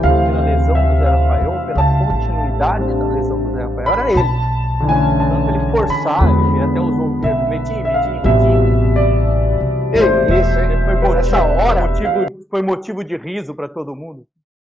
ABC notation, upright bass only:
X:1
M:4/4
L:1/8
Q:"Swing" 1/4=58
K:Am
V:1 name="Upright bass" clef=bass
D,,2- (3D,, E,, ^C,, A,,,4 | B,,,3 z E,,2 B,,,2 | A,,,2- (3A,,, C,, ^G,,, E,,,3 z |]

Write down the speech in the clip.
pela lesão do Zé Rafael, pela continuidade da lesão do Zé Rafael, era ele. Tanto ele forçar, ele até usou o termo meti, meti, meti, meti. Que isso, hein? Foi motivo, Essa hora... foi motivo, foi motivo de riso para todo mundo.